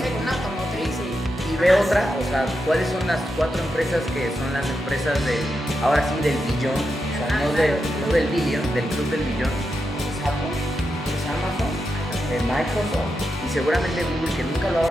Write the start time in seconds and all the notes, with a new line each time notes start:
Already playing: E3 B3 E4 F#4 D5 B5
0.03 B1 F#3 B3, open hi-hat
0.30 E1 E3 F#4, snare, open hi-hat
0.57 A1 B3 E4, open hi-hat
0.84 B1 B2 F#4, kick, open hi-hat
1.11 B1 F#3, open hi-hat
1.26 kick
1.38 F#1 B2 B3, snare, open hi-hat
1.64 B1 F#3 B3, open hi-hat
1.92 B1 B2 D4, kick, open hi-hat
2.19 F#1 F#3 B3, open hi-hat
2.46 B1 B2 F#4, snare, open hi-hat
2.73 B1 B3 D4, open hi-hat
3.01 B1 B2, kick, open hi-hat
3.27 B1 F#3, open hi-hat
3.41 kick
3.54 F#1 B2 B3, snare, open hi-hat
3.81 B1 F#3 B3, open hi-hat
4.07 B1 B2 D4, kick, open hi-hat
4.35 F#1 F#3 B3, open hi-hat
4.61 B1 B2 F#4, snare, open hi-hat
4.88 B1 B3 D4, open hi-hat
5.15 D2 D3 F#4 D5 A5, kick, crash, tambourine
5.29 tambourine
5.41 D2 D3 A3, tambourine
5.67 D2 F#3 D4, snare, open hi-hat, tambourine
5.94 D2 A3 F#4, kick, tambourine
6.21 D2 D3 A3, open hi-hat, tambourine
6.48 B2 F#3, kick, tambourine
6.63 tambourine
6.75 D2 D4, snare, open hi-hat, tambourine
6.89 snare, tambourine
7.02 D2 A3
7.16 tambourine
7.30 D2 D3, kick, open hi-hat, tambourine
7.34 C#5
7.43 snare, tambourine
7.56 D2 D3 A3, tambourine
7.83 D2 F#3 D4, snare, open hi-hat, tambourine
8.10 D2 A3 F#4, kick, tambourine
8.37 D2 D3 A3, open hi-hat, tambourine
8.63 B2 F#3, kick, tambourine
8.77 tambourine
8.90 D2 D4, snare, open hi-hat, tambourine
9.05 tambourine
9.18 F#1 A3
9.32 tambourine
9.44 G1 G2 G3 F#5 B5, kick, open hi-hat, tambourine
9.59 snare, tambourine
9.71 G1 D3 B3, tambourine
9.98 G1 D4, snare, open hi-hat, tambourine
10.24 G1 B3 F#4, kick, tambourine
10.51 G1 D3 B3, open hi-hat, tambourine
10.78 E2 G3, kick, tambourine
10.93 tambourine
11.04 G1 D4, snare, open hi-hat, tambourine
11.18 tambourine
11.31 G1 B3
11.46 tambourine
11.59 G1 G2 G3, kick, open hi-hat, tambourine
11.73 tambourine
11.85 G1 D3 B3, tambourine
12.00 tambourine
12.12 G1 D4, snare, open hi-hat, tambourine
12.26 tambourine
12.38 G1 B3 F#4, kick, tambourine
12.53 tambourine
12.67 G1 D3 B3, open hi-hat, tambourine
12.79 tambourine
12.93 E2 G3, kick, tambourine
13.07 tambourine
13.19 G1 D4, snare, open hi-hat, tambourine
13.33 tambourine
13.46 D2 B3, tambourine
13.61 tambourine
13.72 E1 E2 E3 F#4 E5, kick, crash, tambourine
13.87 snare, tambourine
14.00 E1 E3 B3, tambourine
14.26 E1 F#3 E4, snare, open hi-hat, tambourine
14.54 E1 B3 F#4, kick, tambourine
14.81 E1 E3 B3, open hi-hat, tambourine